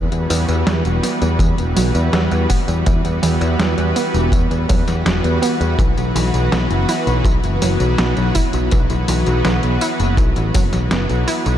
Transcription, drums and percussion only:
0.12 closed hi-hat soft
0.12 tambourine soft
0.30 open hi-hat medium
0.30 tambourine medium
0.49 closed hi-hat soft
0.49 tambourine soft
0.67 snare loud
0.67 closed hi-hat medium
0.67 tambourine soft
0.85 closed hi-hat soft
0.85 tambourine soft
1.03 snare soft
1.03 open hi-hat medium
1.03 tambourine medium
1.22 closed hi-hat soft
1.22 tambourine soft
1.39 kick loud
1.39 closed hi-hat medium
1.39 tambourine soft
1.58 closed hi-hat soft
1.58 tambourine soft
1.77 open hi-hat medium
1.77 tambourine medium
1.95 closed hi-hat soft
1.95 tambourine soft
2.13 snare loud
2.13 closed hi-hat medium
2.13 tambourine soft
2.31 closed hi-hat soft
2.31 tambourine soft
2.50 kick medium
2.50 open hi-hat medium
2.50 tambourine medium
2.68 closed hi-hat soft
2.68 tambourine soft
2.86 kick loud
2.86 closed hi-hat medium
2.86 tambourine soft
3.05 closed hi-hat soft
3.05 tambourine soft
3.23 open hi-hat medium
3.23 tambourine medium
3.41 closed hi-hat soft
3.41 tambourine soft
3.60 snare loud
3.60 closed hi-hat medium
3.60 tambourine soft
3.78 closed hi-hat soft
3.78 tambourine soft
3.96 open hi-hat medium
3.96 tambourine medium
4.14 closed hi-hat soft
4.14 tambourine soft
4.32 kick loud
4.32 closed hi-hat medium
4.32 tambourine soft
4.51 closed hi-hat soft
4.51 tambourine soft
4.69 kick loud
4.69 open hi-hat medium
4.69 tambourine medium
4.88 snare soft
4.88 closed hi-hat soft
4.88 tambourine soft
5.06 snare loud
5.06 closed hi-hat medium
5.06 tambourine soft
5.24 closed hi-hat soft
5.24 tambourine soft
5.43 open hi-hat medium
5.43 tambourine medium
5.61 closed hi-hat soft
5.61 tambourine soft
5.79 kick loud
5.79 closed hi-hat medium
5.79 tambourine soft
5.98 closed hi-hat soft
5.98 tambourine soft
6.16 open hi-hat medium
6.16 tambourine medium
6.34 closed hi-hat soft
6.34 tambourine soft
6.52 snare loud
6.52 closed hi-hat medium
6.52 tambourine soft
6.71 closed hi-hat soft
6.71 tambourine soft
6.89 snare soft
6.89 open hi-hat medium
6.89 tambourine medium
7.07 closed hi-hat soft
7.07 tambourine soft
7.25 kick loud
7.25 closed hi-hat medium
7.25 tambourine soft
7.44 closed hi-hat soft
7.44 tambourine soft
7.62 open hi-hat medium
7.62 tambourine medium
7.80 closed hi-hat soft
7.80 tambourine soft
7.98 snare loud
7.98 closed hi-hat medium
7.98 tambourine soft
8.17 closed hi-hat soft
8.17 tambourine soft
8.35 kick medium
8.35 open hi-hat medium
8.35 tambourine medium
8.53 closed hi-hat soft
8.53 tambourine soft
8.71 kick loud
8.71 closed hi-hat medium
8.71 tambourine soft
8.90 closed hi-hat soft
8.90 tambourine soft
9.08 open hi-hat medium
9.08 tambourine medium
9.26 closed hi-hat soft
9.26 tambourine soft
9.45 snare loud
9.45 closed hi-hat medium
9.45 tambourine soft
9.63 closed hi-hat soft
9.63 tambourine soft
9.81 open hi-hat medium
9.81 tambourine medium
10.00 closed hi-hat soft
10.00 tambourine soft
10.17 kick loud
10.17 closed hi-hat medium
10.17 tambourine soft
10.36 closed hi-hat soft
10.36 tambourine soft
10.54 kick loud
10.54 open hi-hat medium
10.54 tambourine medium
10.73 snare soft
10.73 closed hi-hat soft
10.73 tambourine soft
10.91 snare loud
10.91 closed hi-hat medium
10.91 tambourine soft
11.09 closed hi-hat soft
11.09 tambourine soft
11.28 open hi-hat medium
11.28 tambourine medium
11.46 closed hi-hat soft
11.46 tambourine soft

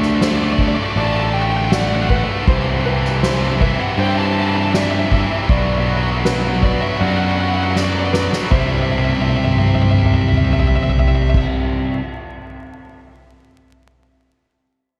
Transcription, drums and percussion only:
0.02 snare soft
0.21 snare loud
0.21 crash loud
0.59 kick medium
0.59 crash medium
0.96 crash medium
1.34 crash medium
1.72 snare loud
1.72 crash loud
2.10 kick loud
2.10 crash medium
2.48 kick loud
2.48 crash medium
2.85 crash medium
3.05 snare soft
3.23 snare loud
3.23 crash loud
3.61 kick medium
3.61 crash medium
3.98 crash loud
4.37 crash medium
4.74 snare loud
4.74 crash medium
5.11 kick medium
5.11 crash medium
5.49 kick loud
5.49 crash medium
5.88 crash medium
6.25 snare loud
6.25 crash medium
6.63 kick medium
6.63 crash medium
7.01 crash loud
7.38 crash medium
7.76 snare medium
8.14 snare medium
8.33 snare loud
8.51 kick loud
8.51 crash medium
8.90 high tom soft
8.99 high tom soft
9.09 high tom medium
9.18 high tom medium
9.27 high tom medium
9.37 high tom medium
9.46 mid tom medium
9.56 mid tom medium
9.65 mid tom medium
9.74 mid tom medium
9.84 mid tom medium
9.93 mid tom medium
10.03 mid tom medium
10.13 mid tom medium
10.22 mid tom medium
10.32 mid tom medium
10.41 mid tom medium
10.50 mid tom medium
10.59 floor tom medium
10.69 floor tom medium
10.78 floor tom medium
10.88 floor tom medium
10.97 floor tom medium
11.34 kick loud
11.34 crash loud

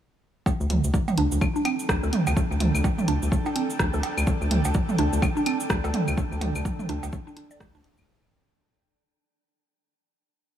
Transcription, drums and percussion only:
0.46 kick loud
0.46 cowbell medium
0.46 cabasa medium
0.61 cabasa soft
0.70 closed hi-hat medium
0.70 mid tom medium
0.84 cabasa medium
0.94 kick loud
0.94 cabasa medium
1.08 mid tom medium
1.08 cowbell medium
1.08 cabasa soft
1.18 closed hi-hat medium
1.32 cabasa medium
1.41 kick loud
1.41 cabasa medium
1.41 claves medium
1.56 cabasa soft
1.65 closed hi-hat medium
1.65 cowbell medium
1.65 claves medium
1.79 cabasa medium
1.89 kick loud
1.89 cross-stick loud
1.89 cabasa medium
2.03 cabasa soft
2.13 closed hi-hat medium
2.13 mid tom medium
2.27 cowbell medium
2.27 cabasa medium
2.27 claves medium
2.37 kick loud
2.37 cabasa medium
2.52 cabasa soft
2.60 closed hi-hat medium
2.60 mid tom medium
2.75 cabasa medium
2.75 claves medium
2.84 kick loud
2.84 cowbell medium
2.84 cabasa medium
2.98 mid tom medium
2.98 cabasa soft
3.08 closed hi-hat medium
3.23 cabasa medium
3.32 kick loud
3.32 cabasa medium
3.46 cowbell medium
3.46 cabasa soft
3.56 closed hi-hat medium
3.70 cabasa medium
3.79 kick loud
3.79 cross-stick loud
3.79 cabasa medium
3.94 cabasa soft
4.03 closed hi-hat medium
4.03 cowbell medium
4.18 cabasa medium
4.18 claves medium
4.27 kick loud
4.27 cabasa medium
4.42 cabasa soft
4.51 closed hi-hat medium
4.51 mid tom medium
4.65 cowbell medium
4.65 cabasa medium
4.74 kick loud
4.74 cabasa medium
4.89 mid tom medium
4.89 cabasa soft
4.98 closed hi-hat medium
5.13 cabasa medium
5.22 kick loud
5.22 cowbell medium
5.22 cabasa medium
5.22 claves medium
5.37 cabasa soft
5.46 closed hi-hat medium
5.46 claves medium
5.60 cabasa medium
5.70 kick loud
5.70 cross-stick loud
5.70 cabasa medium
5.84 cowbell medium
5.84 cabasa soft
5.94 closed hi-hat medium
5.94 mid tom loud
6.08 cabasa medium
6.08 claves medium
6.18 kick loud
6.18 cabasa medium
6.32 cabasa soft
6.41 closed hi-hat medium
6.41 mid tom medium
6.41 cowbell medium
6.55 cabasa medium
6.55 claves medium
6.65 kick loud
6.65 cabasa medium
6.79 mid tom medium
6.79 cabasa soft
6.89 closed hi-hat loud
7.03 cowbell medium
7.03 cabasa medium
7.13 kick loud
7.13 cabasa medium
7.28 cabasa soft
7.37 closed hi-hat medium
7.51 cabasa medium
7.60 kick loud
7.60 cross-stick loud
7.60 cowbell medium
7.60 cabasa medium
7.75 cabasa soft
7.84 closed hi-hat medium
7.97 cabasa medium
7.97 claves medium

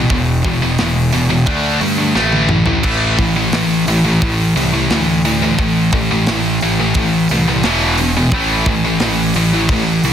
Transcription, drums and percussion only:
0.10 kick loud
0.10 open hi-hat medium
0.45 kick medium
0.45 open hi-hat medium
0.78 snare loud
0.78 open hi-hat medium
1.12 open hi-hat medium
1.46 kick loud
1.46 open hi-hat medium
1.81 open hi-hat medium
2.16 snare medium
2.32 high tom medium
2.49 mid tom medium
2.66 floor tom medium
2.83 kick loud
2.83 crash loud
3.19 kick medium
3.19 open hi-hat medium
3.53 snare loud
3.53 open hi-hat medium
3.87 open hi-hat medium
4.22 kick loud
4.57 open hi-hat medium
4.90 snare loud
4.90 open hi-hat medium
5.25 open hi-hat medium
5.59 kick loud
5.59 open hi-hat medium
5.92 kick medium
5.92 open hi-hat medium
6.27 snare loud
6.27 open hi-hat medium
6.61 open hi-hat medium
6.94 kick loud
6.94 open hi-hat medium
7.29 open hi-hat medium
7.63 snare loud
7.63 open hi-hat medium
7.97 open hi-hat medium
8.31 kick loud
8.31 open hi-hat medium
8.66 kick medium
9.00 snare loud
9.00 open hi-hat medium
9.34 open hi-hat medium
9.69 kick loud
9.69 open hi-hat medium
10.04 open hi-hat medium

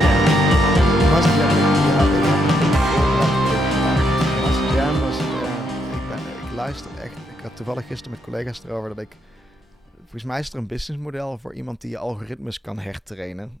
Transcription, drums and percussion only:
0.03 kick medium
0.03 open hi-hat medium
0.15 snare soft
0.26 snare loud
0.26 open hi-hat medium
0.26 tambourine loud
0.51 kick medium
0.51 open hi-hat medium
0.51 tambourine medium
0.65 tambourine soft
0.75 kick loud
0.75 open hi-hat loud
0.75 tambourine soft
0.89 tambourine soft
1.00 kick loud
1.00 open hi-hat medium
1.00 tambourine medium
1.25 snare loud
1.25 open hi-hat medium
1.25 tambourine loud
1.38 snare soft
1.38 tambourine soft
1.50 open hi-hat medium
1.50 tambourine medium
1.75 open hi-hat loud
1.87 tambourine medium
1.99 kick medium
1.99 open hi-hat medium
2.12 snare soft
2.12 tambourine soft
2.23 snare medium
2.23 open hi-hat medium
2.23 tambourine loud
2.37 tambourine soft
2.49 snare loud
2.49 open hi-hat medium
2.49 tambourine medium
2.61 snare loud
2.61 tambourine soft
2.73 kick loud
2.73 crash loud
2.86 tambourine soft
2.97 kick medium
2.97 open hi-hat medium
2.97 tambourine medium
3.10 tambourine soft
3.21 snare loud
3.21 open hi-hat medium
3.21 tambourine loud
3.34 tambourine soft
3.46 open hi-hat medium
3.46 tambourine medium
3.70 open hi-hat medium
3.70 tambourine soft
3.83 tambourine medium
3.96 kick loud
3.96 open hi-hat medium
4.10 snare soft
4.18 snare loud
4.18 open hi-hat medium
4.18 tambourine loud
4.43 kick medium
4.43 open hi-hat medium
4.43 tambourine medium
4.70 kick loud
4.70 open hi-hat loud
4.83 tambourine soft
4.93 kick medium
4.93 open hi-hat medium
4.93 tambourine medium
5.07 tambourine soft
5.20 snare loud
5.20 open hi-hat medium
5.20 tambourine loud
5.44 open hi-hat medium
5.44 tambourine medium
5.69 open hi-hat loud
5.83 tambourine medium
5.94 kick medium
5.94 open hi-hat medium
6.18 snare loud
6.18 open hi-hat medium
6.18 tambourine loud
6.43 kick medium
6.43 open hi-hat medium
6.43 tambourine medium
6.57 tambourine soft
6.67 kick loud
6.67 crash loud
6.82 tambourine soft
6.92 kick medium
6.92 open hi-hat medium
6.92 tambourine medium
7.05 tambourine soft
7.17 snare loud
7.17 open hi-hat medium
7.17 tambourine loud
7.41 open hi-hat medium
7.41 tambourine medium
7.65 open hi-hat medium
7.65 tambourine soft
7.90 kick medium
7.90 open hi-hat medium
8.03 snare soft
8.14 snare loud
8.14 open hi-hat medium
8.14 tambourine medium
8.37 kick medium
8.37 open hi-hat medium
8.37 tambourine medium
8.62 kick loud
8.62 open hi-hat medium
8.62 tambourine soft
8.88 kick medium
8.88 open hi-hat medium
8.88 tambourine medium
9.11 snare loud
9.11 open hi-hat medium
9.11 tambourine medium
9.26 snare soft
9.36 open hi-hat medium
9.36 tambourine medium
9.62 open hi-hat loud
9.72 tambourine medium
9.85 kick medium
9.85 open hi-hat medium
9.99 snare soft
10.09 snare loud
10.09 open hi-hat medium
10.09 tambourine loud
10.34 snare medium
10.34 open hi-hat medium
10.34 tambourine medium
10.47 snare loud

